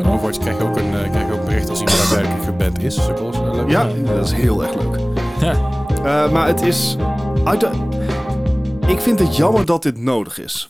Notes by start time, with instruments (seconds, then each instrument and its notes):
0.03 fingered electric bass F2, ambient pad F3 G#3 D#4 G5, synth keys G#3 D#4 F4 G4 C5, clean electric guitar G#3 D#4 G4, kick, closed hi-hat
0.23 closed hi-hat
0.41 fingered electric bass F2, clean electric guitar G#3 D#4 G#4, closed hi-hat
0.59 fingered electric bass A#2, synth keys G#3 D#4 F4 C5 G5, closed hi-hat
0.77 fingered electric bass F1, snare, closed hi-hat
0.96 closed hi-hat
1.12 fingered electric bass F2, synth keys G#3 D#4 F4 C5 G5, clean electric guitar G#3 D#4 G4, kick, closed hi-hat
1.33 closed hi-hat
1.50 fingered electric bass D#2, kick, closed hi-hat
1.69 clean electric guitar G#3 D#4 F4, closed hi-hat
1.87 fingered electric bass F2, closed hi-hat
2.06 closed hi-hat
2.23 clean electric guitar G#3 D#4 G4, snare, closed hi-hat
2.43 fingered electric bass F2, closed hi-hat
2.60 muted clean electric guitar stroke, kick, closed hi-hat
2.80 closed hi-hat
2.97 fingered electric bass A#1, ambient pad G#3 A#3, synth keys A#3 F4 G#4 C5, clean electric guitar C4 C#4 G#4, kick, closed hi-hat
3.16 closed hi-hat
3.33 fingered electric bass A#1, clean electric guitar C4 C#4 G#4, closed hi-hat
3.52 fingered electric bass D#2, synth keys A#3 F4 G#4 C5, closed hi-hat
3.70 fingered electric bass A#2, snare, closed hi-hat
3.89 closed hi-hat
4.05 fingered electric bass A#1, synth keys A#3 F4 G#4 C5, clean electric guitar C4 C#4 D#4, closed hi-hat
4.26 kick, closed hi-hat
4.43 fingered electric bass G#1, kick, closed hi-hat
4.62 clean electric guitar C4 C#4 A#4, closed hi-hat
4.80 fingered electric bass A#1, closed hi-hat
4.98 closed hi-hat
5.16 clean electric guitar C4 C#4 F4, snare, closed hi-hat
5.35 fingered electric bass C2, closed hi-hat
5.52 ambient pad D#3 C5 G5, clean electric guitar G#3 C4 G4, kick, closed hi-hat
5.72 closed hi-hat
5.89 fingered electric bass C2, synth keys G#3 A#3 D#4 G4 C5, kick, closed hi-hat
6.09 closed hi-hat
6.25 fingered electric bass C2, clean electric guitar G#3 C4 G4, closed hi-hat
6.45 fingered electric bass F2, synth keys G#3 A#3 D#4 G4 C5, closed hi-hat
6.62 fingered electric bass C3, snare, closed hi-hat
6.82 closed hi-hat
6.98 fingered electric bass C2, clean electric guitar G#3 C4 G4, synth keys G#3 A#3 D#4 G4 C5, kick, closed hi-hat
7.18 closed hi-hat
7.36 fingered electric bass A#1, kick, closed hi-hat
7.55 clean electric guitar G#3 C4 G4, closed hi-hat
7.73 fingered electric bass C2, closed hi-hat
7.92 closed hi-hat
8.09 clean electric guitar G#3 C4 G4, snare, closed hi-hat
8.29 fingered electric bass C2, closed hi-hat
8.46 muted clean electric guitar stroke, kick, closed hi-hat
8.64 closed hi-hat
8.82 fingered electric bass D#2, ambient pad C#3 F4, clean electric guitar G#3 C4 C#4 F4, synth keys A#3 F4 G#4 C5, kick, closed hi-hat
9.01 closed hi-hat
9.18 fingered electric bass D#2, clean electric guitar G#3 C4 C#4 F4, closed hi-hat
9.38 fingered electric bass G#2, synth keys A#3 F4 G#4 C5, closed hi-hat
9.56 fingered electric bass A#1, snare, closed hi-hat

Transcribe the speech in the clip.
nog. Overwatch krijg je ook een, eh, krijg je ook een bericht als iemand daadwerkelijk geband is. Dat is ook wel eens, leuk. ja, Ja. dat is heel erg leuk. Ja. Eh, maar het is... Ik vind het jammer dat dit nodig is.